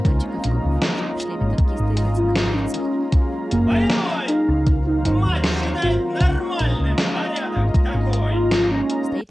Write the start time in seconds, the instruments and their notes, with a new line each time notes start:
Already playing: analog synth pad A#5
0.04 fretless electric bass C#2, analog polysynth G#3 A#3 C#4 D#4 F4, analog synth pad F4 D#5, kick, closed hi-hat
0.44 fretless electric bass A#1, closed hi-hat
0.64 fretless electric bass C#2
0.82 snare, closed hi-hat
1.20 closed hi-hat
1.41 fretless electric bass G#1
1.58 kick, closed hi-hat
1.79 fretless electric bass G#1
1.97 closed hi-hat
2.17 soft synth lead F4
2.36 snare, closed hi-hat
2.55 soft synth lead C#4
2.74 closed hi-hat
3.11 analog polysynth F#3 G#3 A#3 C#4 F4, analog synth pad G#4 F5 A#5, kick, closed hi-hat
3.51 fretless electric bass F#1, soft synth lead A#3, closed hi-hat
3.71 fretless electric bass F#1
3.90 snare, closed hi-hat
4.28 soft synth lead D#4, closed hi-hat
4.48 fretless electric bass C#2
4.65 analog polysynth D#3 F#3 A#3 C4 F4, analog synth pad F#3 C5 A#5, kick, closed hi-hat
4.87 soft synth lead D#4
5.05 fretless electric bass G#1, soft synth lead D#4, closed hi-hat
5.25 fretless electric bass D#2
5.44 snare, closed hi-hat
5.63 closed hi-hat
5.82 fretless electric bass G#1, soft synth lead F4, closed hi-hat
6.19 fretless electric bass C#2, analog polysynth G#3 A#3 C#4 D#4 F4, analog synth pad F4 D#5, kick, closed hi-hat
6.59 fretless electric bass A#1, closed hi-hat
6.79 fretless electric bass C#2
6.98 snare, closed hi-hat
7.36 closed hi-hat
7.56 fretless electric bass G#1
7.74 kick, closed hi-hat
7.94 fretless electric bass G#1
8.13 closed hi-hat
8.32 soft synth lead F4
8.52 snare, closed hi-hat
8.71 soft synth lead C#4
8.90 closed hi-hat